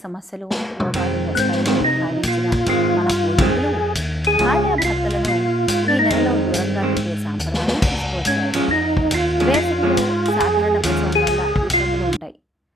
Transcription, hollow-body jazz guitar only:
0.95 D#3 G#3 C4
1.66 D#3 G#3 C4
2.68 D#3 G#3 C4
3.39 D#3 G#3 C4
4.40 F3 G#3 C#4
6.11 D#3 G#3 C4
6.82 D#3 G#3 C4
8.55 F3 G#3 C#4
9.40 F3 G#3 C#4
9.83 F3 G#3 C#4
10.84 F3 G#3 C#4

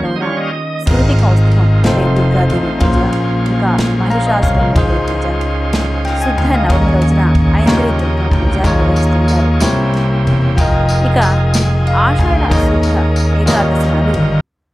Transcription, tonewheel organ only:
0.05 C5
0.16 D#5
0.20 G3 C#4 F4 C#5
0.37 D#5
0.86 G#3 C4 D#4 F4 A#4
1.84 A3 C4 D#4 F4 C5
2.80 A#3 C#4 F4 G#4 C5
4.76 G#3 C#4 D#4 F4 C5
6.06 F5 A#5
6.21 D#5 G#5
6.36 C5 F5
6.54 A#4 D#5
6.68 A#3 C#4 D#4 G#4 C#5
7.66 A#3 D#4 F4 G4 C#5
7.98 D#5
8.31 G5
8.64 A#3 D#4 F4 G#4 C#5
9.60 A#3 C4 C#4 E4 G4
10.57 G#3 D#4 F4 G#4 A#4
11.86 A#4 D#5
12.17 C5 F5
12.34 C5 G5
12.48 G#3 A#3 C#4 D#4 A#4
13.45 G3 C#4 D#4 F4 A#4

